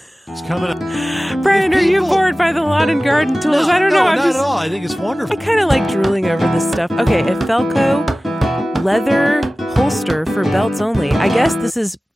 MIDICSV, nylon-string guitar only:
0, 0, Header, 1, 3, 480
1, 0, Start_track
1, 0, Key_signature, 1, "minor"
1, 0, Tempo, 339175
1, 376, Time_signature, 4, 2, 24, 8
1, 16572, End_track
2, 0, Start_track
2, 0, Title_t, "Nylon-string guitar"
2, 0, Program_c, 0, 24
2, 386, Note_on_c, 0, 40, 46
2, 637, Note_on_c, 0, 52, 49
2, 807, Note_on_c, 0, 66, 66
2, 1135, Note_off_c, 0, 66, 0
2, 1141, Note_on_c, 0, 64, 67
2, 1319, Note_off_c, 0, 64, 0
2, 1330, Note_on_c, 0, 62, 59
2, 1610, Note_on_c, 0, 55, 32
2, 1833, Note_off_c, 0, 62, 0
2, 1839, Note_on_c, 0, 60, 59
2, 2030, Note_off_c, 0, 60, 0
2, 2030, Note_on_c, 0, 59, 53
2, 2296, Note_off_c, 0, 40, 0
2, 2313, Note_on_c, 0, 40, 49
2, 2536, Note_off_c, 0, 55, 0
2, 2547, Note_off_c, 0, 52, 0
2, 2553, Note_on_c, 0, 55, 47
2, 3126, Note_off_c, 0, 59, 0
2, 3285, Note_on_c, 0, 64, 37
2, 3526, Note_on_c, 0, 59, 31
2, 3754, Note_off_c, 0, 40, 0
2, 3759, Note_on_c, 0, 43, 49
2, 3961, Note_on_c, 0, 71, 79
2, 3999, Note_off_c, 0, 43, 0
2, 4012, Note_on_c, 0, 45, 42
2, 4211, Note_off_c, 0, 55, 0
2, 4215, Note_off_c, 0, 64, 0
2, 4237, Note_off_c, 0, 45, 0
2, 4243, Note_on_c, 0, 47, 58
2, 4391, Note_off_c, 0, 71, 0
2, 4396, Note_on_c, 0, 69, 66
2, 4439, Note_off_c, 0, 59, 0
2, 4482, Note_off_c, 0, 47, 0
2, 4500, Note_on_c, 0, 52, 50
2, 4523, Note_off_c, 0, 69, 0
2, 4541, Note_on_c, 0, 67, 59
2, 4730, Note_off_c, 0, 67, 0
2, 4735, Note_on_c, 0, 66, 70
2, 5129, Note_off_c, 0, 66, 0
2, 5146, Note_on_c, 0, 66, 32
2, 5248, Note_off_c, 0, 66, 0
2, 5256, Note_on_c, 0, 64, 49
2, 5701, Note_on_c, 0, 59, 37
2, 5930, Note_off_c, 0, 59, 0
2, 5935, Note_on_c, 0, 59, 35
2, 6147, Note_off_c, 0, 52, 0
2, 6164, Note_on_c, 0, 43, 52
2, 6418, Note_on_c, 0, 50, 41
2, 6461, Note_off_c, 0, 64, 0
2, 6929, Note_on_c, 0, 66, 72
2, 7041, Note_off_c, 0, 66, 0
2, 7047, Note_on_c, 0, 64, 56
2, 7586, Note_off_c, 0, 43, 0
2, 7603, Note_on_c, 0, 43, 48
2, 7835, Note_off_c, 0, 43, 0
2, 7840, Note_on_c, 0, 42, 43
2, 7990, Note_off_c, 0, 64, 0
2, 8069, Note_off_c, 0, 42, 0
2, 8075, Note_on_c, 0, 40, 75
2, 8077, Note_on_c, 0, 47, 73
2, 8083, Note_off_c, 0, 50, 0
2, 8089, Note_off_c, 0, 59, 0
2, 8089, Note_on_c, 0, 52, 84
2, 8094, Note_on_c, 0, 55, 76
2, 8095, Note_on_c, 0, 59, 84
2, 8110, Note_on_c, 0, 64, 81
2, 8306, Note_off_c, 0, 64, 0
2, 8311, Note_off_c, 0, 40, 0
2, 8313, Note_off_c, 0, 47, 0
2, 8319, Note_off_c, 0, 52, 0
2, 8321, Note_off_c, 0, 55, 0
2, 8322, Note_off_c, 0, 59, 0
2, 8323, Note_on_c, 0, 64, 42
2, 8337, Note_on_c, 0, 59, 51
2, 8350, Note_on_c, 0, 55, 37
2, 8358, Note_on_c, 0, 52, 37
2, 8555, Note_off_c, 0, 64, 0
2, 8562, Note_off_c, 0, 59, 0
2, 8567, Note_off_c, 0, 52, 0
2, 8569, Note_off_c, 0, 55, 0
2, 8809, Note_on_c, 0, 64, 53
2, 8826, Note_on_c, 0, 59, 52
2, 8839, Note_on_c, 0, 55, 41
2, 8841, Note_on_c, 0, 52, 48
2, 9038, Note_off_c, 0, 64, 0
2, 9044, Note_off_c, 0, 52, 0
2, 9046, Note_off_c, 0, 59, 0
2, 9046, Note_on_c, 0, 40, 71
2, 9052, Note_off_c, 0, 55, 0
2, 9057, Note_on_c, 0, 47, 77
2, 9061, Note_on_c, 0, 52, 71
2, 9068, Note_on_c, 0, 55, 87
2, 9073, Note_on_c, 0, 59, 78
2, 9076, Note_on_c, 0, 64, 80
2, 9264, Note_off_c, 0, 64, 0
2, 9275, Note_off_c, 0, 40, 0
2, 9275, Note_off_c, 0, 59, 0
2, 9281, Note_off_c, 0, 47, 0
2, 9281, Note_on_c, 0, 64, 52
2, 9282, Note_off_c, 0, 55, 0
2, 9283, Note_off_c, 0, 52, 0
2, 9291, Note_on_c, 0, 59, 49
2, 9299, Note_on_c, 0, 55, 48
2, 9315, Note_on_c, 0, 52, 45
2, 9512, Note_off_c, 0, 52, 0
2, 9513, Note_off_c, 0, 64, 0
2, 9518, Note_off_c, 0, 55, 0
2, 9518, Note_off_c, 0, 59, 0
2, 9763, Note_on_c, 0, 64, 56
2, 9775, Note_on_c, 0, 59, 46
2, 9788, Note_on_c, 0, 55, 43
2, 9794, Note_on_c, 0, 52, 48
2, 9993, Note_off_c, 0, 64, 0
2, 9997, Note_on_c, 0, 40, 77
2, 9998, Note_off_c, 0, 52, 0
2, 9999, Note_off_c, 0, 59, 0
2, 10005, Note_off_c, 0, 55, 0
2, 10008, Note_on_c, 0, 47, 83
2, 10015, Note_on_c, 0, 52, 86
2, 10019, Note_on_c, 0, 55, 77
2, 10021, Note_on_c, 0, 59, 79
2, 10035, Note_on_c, 0, 64, 86
2, 10229, Note_off_c, 0, 40, 0
2, 10231, Note_off_c, 0, 64, 0
2, 10235, Note_off_c, 0, 47, 0
2, 10238, Note_off_c, 0, 52, 0
2, 10241, Note_off_c, 0, 55, 0
2, 10242, Note_off_c, 0, 59, 0
2, 10248, Note_on_c, 0, 64, 53
2, 10256, Note_on_c, 0, 59, 45
2, 10270, Note_on_c, 0, 55, 50
2, 10284, Note_on_c, 0, 52, 40
2, 10474, Note_off_c, 0, 64, 0
2, 10478, Note_off_c, 0, 59, 0
2, 10485, Note_off_c, 0, 55, 0
2, 10486, Note_off_c, 0, 52, 0
2, 10729, Note_on_c, 0, 64, 55
2, 10743, Note_on_c, 0, 59, 53
2, 10744, Note_on_c, 0, 55, 46
2, 10764, Note_on_c, 0, 52, 37
2, 10954, Note_off_c, 0, 64, 0
2, 10960, Note_off_c, 0, 52, 0
2, 10961, Note_off_c, 0, 55, 0
2, 10961, Note_off_c, 0, 59, 0
2, 10967, Note_on_c, 0, 40, 67
2, 10975, Note_on_c, 0, 47, 73
2, 10977, Note_on_c, 0, 52, 76
2, 10989, Note_on_c, 0, 59, 81
2, 10991, Note_on_c, 0, 55, 69
2, 10998, Note_on_c, 0, 64, 81
2, 11178, Note_off_c, 0, 64, 0
2, 11191, Note_off_c, 0, 59, 0
2, 11192, Note_off_c, 0, 40, 0
2, 11195, Note_on_c, 0, 64, 51
2, 11196, Note_off_c, 0, 47, 0
2, 11197, Note_off_c, 0, 52, 0
2, 11200, Note_off_c, 0, 55, 0
2, 11208, Note_on_c, 0, 59, 47
2, 11217, Note_on_c, 0, 55, 46
2, 11236, Note_on_c, 0, 52, 46
2, 11421, Note_off_c, 0, 52, 0
2, 11423, Note_off_c, 0, 55, 0
2, 11426, Note_off_c, 0, 64, 0
2, 11432, Note_off_c, 0, 59, 0
2, 11670, Note_on_c, 0, 64, 51
2, 11679, Note_on_c, 0, 59, 46
2, 11692, Note_on_c, 0, 55, 47
2, 11695, Note_on_c, 0, 52, 44
2, 11897, Note_off_c, 0, 52, 0
2, 11902, Note_off_c, 0, 64, 0
2, 11905, Note_on_c, 0, 47, 75
2, 11906, Note_off_c, 0, 59, 0
2, 11913, Note_off_c, 0, 55, 0
2, 11914, Note_on_c, 0, 52, 85
2, 11925, Note_on_c, 0, 59, 83
2, 11933, Note_on_c, 0, 64, 83
2, 11938, Note_on_c, 0, 66, 87
2, 12122, Note_off_c, 0, 66, 0
2, 12139, Note_off_c, 0, 47, 0
2, 12139, Note_on_c, 0, 66, 49
2, 12143, Note_off_c, 0, 64, 0
2, 12144, Note_off_c, 0, 52, 0
2, 12149, Note_off_c, 0, 59, 0
2, 12160, Note_on_c, 0, 64, 46
2, 12171, Note_on_c, 0, 59, 43
2, 12376, Note_off_c, 0, 66, 0
2, 12377, Note_off_c, 0, 59, 0
2, 12380, Note_off_c, 0, 64, 0
2, 12613, Note_on_c, 0, 66, 54
2, 12632, Note_on_c, 0, 64, 55
2, 12649, Note_on_c, 0, 59, 48
2, 12852, Note_off_c, 0, 66, 0
2, 12861, Note_off_c, 0, 64, 0
2, 12870, Note_off_c, 0, 59, 0
2, 12870, Note_on_c, 0, 47, 64
2, 12884, Note_on_c, 0, 52, 68
2, 12890, Note_on_c, 0, 59, 80
2, 12897, Note_on_c, 0, 64, 85
2, 12908, Note_on_c, 0, 66, 76
2, 13085, Note_off_c, 0, 66, 0
2, 13100, Note_off_c, 0, 47, 0
2, 13102, Note_on_c, 0, 66, 61
2, 13107, Note_off_c, 0, 52, 0
2, 13110, Note_off_c, 0, 59, 0
2, 13113, Note_off_c, 0, 64, 0
2, 13128, Note_on_c, 0, 64, 46
2, 13135, Note_on_c, 0, 59, 41
2, 13329, Note_off_c, 0, 59, 0
2, 13330, Note_off_c, 0, 64, 0
2, 13335, Note_off_c, 0, 66, 0
2, 13568, Note_on_c, 0, 66, 49
2, 13584, Note_on_c, 0, 64, 49
2, 13599, Note_on_c, 0, 59, 42
2, 13807, Note_off_c, 0, 66, 0
2, 13809, Note_on_c, 0, 43, 75
2, 13813, Note_on_c, 0, 47, 79
2, 13815, Note_off_c, 0, 64, 0
2, 13823, Note_off_c, 0, 59, 0
2, 13826, Note_on_c, 0, 50, 85
2, 13836, Note_on_c, 0, 55, 82
2, 13837, Note_on_c, 0, 59, 90
2, 13841, Note_on_c, 0, 67, 85
2, 14027, Note_off_c, 0, 67, 0
2, 14041, Note_off_c, 0, 59, 0
2, 14044, Note_on_c, 0, 67, 46
2, 14047, Note_off_c, 0, 43, 0
2, 14050, Note_off_c, 0, 47, 0
2, 14056, Note_off_c, 0, 50, 0
2, 14056, Note_off_c, 0, 55, 0
2, 14058, Note_on_c, 0, 59, 49
2, 14073, Note_on_c, 0, 55, 48
2, 14082, Note_on_c, 0, 50, 38
2, 14284, Note_off_c, 0, 50, 0
2, 14285, Note_off_c, 0, 67, 0
2, 14289, Note_off_c, 0, 55, 0
2, 14292, Note_off_c, 0, 59, 0
2, 14530, Note_on_c, 0, 67, 56
2, 14549, Note_on_c, 0, 59, 51
2, 14559, Note_on_c, 0, 55, 41
2, 14567, Note_on_c, 0, 50, 48
2, 14766, Note_on_c, 0, 43, 73
2, 14767, Note_off_c, 0, 67, 0
2, 14769, Note_off_c, 0, 50, 0
2, 14775, Note_on_c, 0, 47, 73
2, 14776, Note_off_c, 0, 55, 0
2, 14776, Note_off_c, 0, 59, 0
2, 14786, Note_on_c, 0, 50, 79
2, 14793, Note_on_c, 0, 55, 74
2, 14795, Note_on_c, 0, 59, 79
2, 14798, Note_on_c, 0, 67, 70
2, 14999, Note_off_c, 0, 67, 0
2, 15003, Note_off_c, 0, 59, 0
2, 15005, Note_off_c, 0, 43, 0
2, 15009, Note_off_c, 0, 47, 0
2, 15015, Note_off_c, 0, 50, 0
2, 15016, Note_on_c, 0, 67, 51
2, 15018, Note_off_c, 0, 55, 0
2, 15020, Note_on_c, 0, 59, 51
2, 15037, Note_on_c, 0, 55, 48
2, 15044, Note_on_c, 0, 50, 42
2, 15249, Note_off_c, 0, 67, 0
2, 15251, Note_off_c, 0, 59, 0
2, 15255, Note_off_c, 0, 50, 0
2, 15260, Note_off_c, 0, 55, 0
2, 15503, Note_on_c, 0, 67, 50
2, 15515, Note_on_c, 0, 59, 46
2, 15523, Note_on_c, 0, 55, 45
2, 15534, Note_on_c, 0, 50, 38
2, 15732, Note_off_c, 0, 67, 0
2, 15738, Note_off_c, 0, 59, 0
2, 15740, Note_on_c, 0, 40, 78
2, 15742, Note_off_c, 0, 55, 0
2, 15748, Note_off_c, 0, 50, 0
2, 15752, Note_on_c, 0, 47, 70
2, 15762, Note_on_c, 0, 52, 72
2, 15765, Note_on_c, 0, 55, 79
2, 15771, Note_on_c, 0, 59, 84
2, 15776, Note_on_c, 0, 64, 81
2, 15838, Note_off_c, 0, 47, 0
2, 15845, Note_off_c, 0, 52, 0
2, 15852, Note_off_c, 0, 55, 0
2, 15854, Note_off_c, 0, 59, 0
2, 15855, Note_on_c, 0, 47, 46
2, 15860, Note_off_c, 0, 64, 0
2, 15862, Note_on_c, 0, 52, 43
2, 15869, Note_on_c, 0, 55, 50
2, 15871, Note_on_c, 0, 59, 50
2, 15877, Note_on_c, 0, 64, 56
2, 15898, Note_off_c, 0, 47, 0
2, 15909, Note_off_c, 0, 52, 0
2, 15915, Note_off_c, 0, 55, 0
2, 15915, Note_on_c, 0, 47, 61
2, 15916, Note_off_c, 0, 59, 0
2, 15916, Note_off_c, 0, 64, 0
2, 15926, Note_on_c, 0, 52, 61
2, 15932, Note_on_c, 0, 55, 59
2, 15933, Note_on_c, 0, 59, 69
2, 15933, Note_on_c, 0, 64, 59
2, 15971, Note_off_c, 0, 40, 0
2, 15972, Note_off_c, 0, 47, 0
2, 15972, Note_off_c, 0, 52, 0
2, 15972, Note_off_c, 0, 55, 0
2, 15976, Note_off_c, 0, 59, 0
2, 15978, Note_off_c, 0, 64, 0
2, 15987, Note_on_c, 0, 40, 72
2, 15988, Note_on_c, 0, 47, 78
2, 15989, Note_on_c, 0, 52, 72
2, 15989, Note_on_c, 0, 55, 85
2, 15993, Note_on_c, 0, 59, 73
2, 15995, Note_on_c, 0, 64, 87
2, 16196, Note_off_c, 0, 64, 0
2, 16213, Note_on_c, 0, 64, 56
2, 16214, Note_off_c, 0, 40, 0
2, 16214, Note_off_c, 0, 47, 0
2, 16214, Note_off_c, 0, 52, 0
2, 16215, Note_off_c, 0, 55, 0
2, 16216, Note_off_c, 0, 59, 0
2, 16234, Note_on_c, 0, 55, 42
2, 16235, Note_on_c, 0, 59, 51
2, 16253, Note_on_c, 0, 52, 50
2, 16572, Note_off_c, 0, 52, 0
2, 16572, Note_off_c, 0, 55, 0
2, 16572, Note_off_c, 0, 59, 0
2, 16572, Note_off_c, 0, 64, 0
2, 16572, End_track
3, 0, Start_track
3, 0, Title_t, "Muted nylon-string guitar strokes"
3, 8582, Note_on_c, 9, 29, 67
3, 8724, Note_off_c, 9, 29, 0
3, 9528, Note_on_c, 9, 29, 56
3, 9670, Note_off_c, 9, 29, 0
3, 10493, Note_on_c, 9, 29, 73
3, 10634, Note_off_c, 9, 29, 0
3, 11428, Note_on_c, 9, 29, 59
3, 11569, Note_off_c, 9, 29, 0
3, 12382, Note_on_c, 9, 29, 67
3, 12523, Note_off_c, 9, 29, 0
3, 13341, Note_on_c, 9, 29, 61
3, 13482, Note_off_c, 9, 29, 0
3, 14301, Note_on_c, 9, 29, 75
3, 14442, Note_off_c, 9, 29, 0
3, 15263, Note_on_c, 9, 29, 64
3, 15405, Note_off_c, 9, 29, 0
3, 16572, End_track
0, 0, End_of_file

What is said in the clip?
It's coming up. Brian, If are you bored by the lawn and garden tools? no, I don't no, know. I'm not just at all. I think it's wonderful. I kind of like drooling over this stuff. Okay, a Felco leather holster for belts only. I guess this is